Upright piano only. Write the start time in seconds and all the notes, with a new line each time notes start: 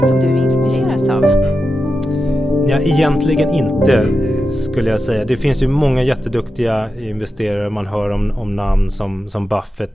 Already playing: F2 C3 G3 C4
0.02 C3
0.22 F4
0.42 G3
0.62 C4
0.82 C3
1.01 G3
1.22 G2
1.41 D3
1.62 C4
1.84 D4
2.06 D3
2.27 C4
2.49 D3
2.69 C5
2.91 C4 G5
3.14 D4
3.36 D3 D5
3.58 C4
3.74 C2 G2
3.79 D3 G3
3.84 C4 E4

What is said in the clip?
som du inspireras av? Ja, egentligen inte eh, skulle jag säga. Det finns ju många jätteduktiga investerare. Man hör om, om namn som, som Buffett